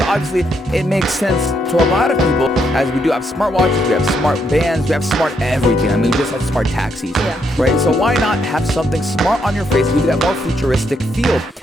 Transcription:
Already playing: grand piano C4 E4 F#4 B4
0.00 muted fingered electric bass stroke, kick, snare
0.15 fingered electric bass D3
0.25 closed hi-hat
0.39 fingered electric bass E2, closed hi-hat
0.52 kick, closed hi-hat
0.65 fingered electric bass D2, closed hi-hat
0.77 fingered electric bass D3, closed hi-hat
0.92 closed hi-hat
1.02 kick, snare, clap
1.28 fingered electric bass C2, grand piano C4 E4 F#4 B4, open hi-hat
1.43 closed hi-hat
1.78 fingered electric bass D2, grand piano C4 E4 F#4 B4, kick, snare, crash
2.19 fingered electric bass D2, grand piano C4 E4 F#4 B4, kick, snare
2.56 fingered electric bass D2, kick, snare, crash
3.58 fingered electric bass G1, grand piano B3 D4 F#4 A4, kick, crash
3.74 snare, closed hi-hat
3.84 closed hi-hat
3.99 fingered electric bass G1, closed hi-hat
4.08 muted fingered electric bass stroke, kick, snare, clap
4.24 fingered electric bass G2, closed hi-hat
4.35 closed hi-hat
4.49 fingered electric bass A1, closed hi-hat
4.61 kick, closed hi-hat
4.74 fingered electric bass G1, closed hi-hat
4.86 fingered electric bass G2, closed hi-hat
5.01 closed hi-hat
5.12 kick, snare, clap
5.27 closed hi-hat
5.38 fingered electric bass G1, open hi-hat
5.53 closed hi-hat
5.62 fingered electric bass A1, grand piano C4 D4 G4 B4, kick, closed hi-hat
5.78 snare, closed hi-hat
5.89 fingered electric bass A1, closed hi-hat
6.04 closed hi-hat
6.13 kick, snare, clap
6.29 closed hi-hat
6.40 fingered electric bass B1, closed hi-hat
6.53 closed hi-hat
6.65 fingered electric bass A1, kick, closed hi-hat
6.79 closed hi-hat
6.90 closed hi-hat
7.06 closed hi-hat
7.16 fingered electric bass A2, kick, snare, clap
7.31 closed hi-hat
7.42 fingered electric bass B1, open hi-hat
7.56 fingered electric bass F#1, closed hi-hat
7.66 fingered electric bass G1, grand piano B3 D4 F#4 A4, kick, closed hi-hat
7.82 closed hi-hat
7.93 closed hi-hat
8.07 fingered electric bass G1, closed hi-hat
8.17 muted fingered electric bass stroke, kick, snare, clap
8.33 fingered electric bass G2, closed hi-hat
8.43 closed hi-hat
8.57 fingered electric bass A1, closed hi-hat
8.69 kick, closed hi-hat
8.82 fingered electric bass G1, closed hi-hat
8.95 fingered electric bass G2, closed hi-hat
9.09 closed hi-hat
9.20 kick, snare, clap
9.34 closed hi-hat
9.46 fingered electric bass G1, open hi-hat
9.60 closed hi-hat
9.70 fingered electric bass A1, grand piano C4 D4 G4 B4, kick, closed hi-hat
9.86 snare, closed hi-hat
9.97 fingered electric bass A1, closed hi-hat
10.12 closed hi-hat
10.22 kick, snare, clap
10.38 closed hi-hat
10.48 fingered electric bass B1, closed hi-hat
10.62 closed hi-hat
10.74 fingered electric bass A2, kick, closed hi-hat
10.87 closed hi-hat
11.00 fingered electric bass A2, closed hi-hat
11.14 fingered electric bass B1, closed hi-hat
11.25 fingered electric bass E2, kick, snare, clap
11.40 closed hi-hat

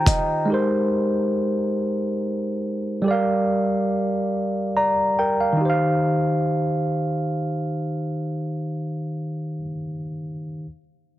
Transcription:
Already playing: tine electric piano D#3 D#4 F4 G4 C5 G5 A#5
0.06 tine electric piano D#5, kick, closed hi-hat
0.45 tine electric piano G#3 D#4
0.50 tine electric piano G4 A#4 C5
3.02 tine electric piano G3 G4
3.06 tine electric piano A4 D5
3.11 tine electric piano A#4 F5
4.77 tine electric piano D5 A#5
5.19 tine electric piano A#4 G5
5.41 tine electric piano F5
5.53 tine electric piano D#3
5.57 tine electric piano D#4
5.61 tine electric piano G4
5.65 tine electric piano C5
5.70 tine electric piano F5

